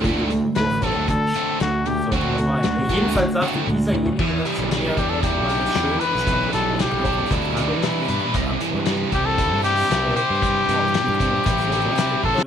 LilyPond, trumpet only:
\new Staff \with { instrumentName = "Trumpet" } { \time 4/4 \key e \minor \tempo 4 = 116 r4 b'8 a'8 a'4 fis'8 g'8 | fis'2. r4 | r4. g'16 a'16 g'4. b'8~ | b'8 a'8 g'4 r2 |
r4. g'16 a'8. g'4 g'8~ | g'2.~ g'8 a'8 | }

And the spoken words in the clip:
Regel ein humorvoller Mensch. Sollte man meinen. Ja, jedenfalls sagte dieserjenige dann zu mir äh, mal, das Schöne ist, man drückt auf den Knopf und sagt Hallo und irgendjemand antwortet. Das ist äh, mal auf diesen Kommunikationsaspekt. Oder